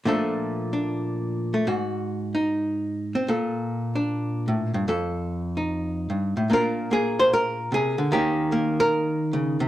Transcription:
0.05 A#2 F3 A3 D4 A4
0.73 D4
1.54 A3
1.67 G#2 F#4
2.35 D#4
3.15 C4
3.28 A#2 A4
3.95 D4
4.48 A2
4.74 G2
4.88 F2 A4
5.57 D#4
6.10 G2
6.37 A2
6.50 A#2 A#3 D4 F4 A#4
6.91 A#3 G#4
7.19 C5
7.33 A#4
7.72 C3 G#4
7.98 D3
8.12 D#3 A#3 C#4 G4
8.52 A#3
8.80 A#4
9.33 C#3
9.60 C3

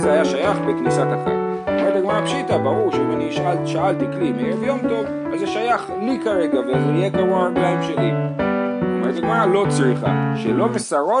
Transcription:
0.03 F#3 D4 A4
0.24 C#4
0.44 E3 D4 C#5
0.65 E4
0.85 D3 F#4 B4
1.26 F#3 A4
1.67 G3 D4 D5
2.09 E3 E4 C#5
2.30 F#4
2.51 A2 G4 B4
2.72 F#4
2.93 B2 E4 A4
3.14 D4
3.36 D3 F#4 D5
3.57 E4
3.78 D4
4.00 C#4
4.21 B3
4.42 A3
4.63 B3
4.84 C#4
5.05 D4
5.25 E4
5.47 F#4
5.68 G4
5.89 F#4
6.10 E4
6.31 D4
6.52 C#4
6.73 D3 B3 F#5
7.14 F#3 A3 D5
7.35 B3
7.56 E3 C#4 F#5
7.97 D3 E5
8.39 G3 B3 D5
8.81 F#3
9.23 E3 A3 G5
9.64 D3 B3
10.06 C#3 A3 F#5
10.47 B2

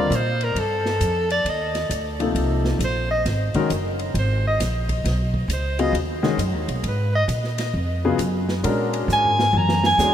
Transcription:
Already playing: D3 G3 C4 F4 A#4 D5
0.10 A#2, hi-hat pedal, ride
0.15 C5
0.41 A#4, ride
0.55 G2 A4, ride
0.85 snare
1.00 F2, hi-hat pedal, ride
1.30 D5, ride
1.44 D#2, ride
1.49 D#5
1.75 snare, ride
1.89 D2, hi-hat pedal, ride
2.20 C3 F3 A#3 D#4 A4, ride
2.35 C2, ride
2.65 snare
2.79 A#1, hi-hat pedal, ride
2.84 C5
3.11 D#5
3.25 G#1, snare, ride
3.54 D#3 G#3 C#4 F#4 A#4, muted upright bass stroke, kick, ride
3.70 F#1, hi-hat pedal, ride
3.99 ride
4.14 G#1, ride
4.18 C5
4.47 D#5
4.60 A#1, snare, hi-hat pedal, ride
4.89 kick, ride
5.04 B1, snare, ride
5.34 kick
5.48 C#2, hi-hat pedal, ride
5.53 C5
5.79 C#3 F#3 B3 F4 G#4 D#5, ride
5.93 D#2, ride
6.23 D#3 G#3 C#4 F#4 G#4, snare
6.38 F#2, hi-hat pedal, ride
6.53 D#2
6.68 B1, ride
6.83 G#2, ride
6.88 B4
7.15 D#5
7.28 A#2, hi-hat pedal, ride
7.44 snare
7.58 snare, ride
7.74 F2
8.04 C#3 F#3 B3 F4 G#4
8.18 F#2, hi-hat pedal, ride
8.49 snare
8.63 A#2 G#3 C#4 D4 F#4 A#4, ride
8.93 ride
9.08 G#2, hi-hat pedal
9.13 G#5
9.25 floor tom
9.39 snare
9.53 F#2, mid tom
9.58 A#5
9.69 snare
9.84 G#5, snare
9.98 E2 G#3 C#4 D4 F#4 G#4, snare, hi-hat pedal

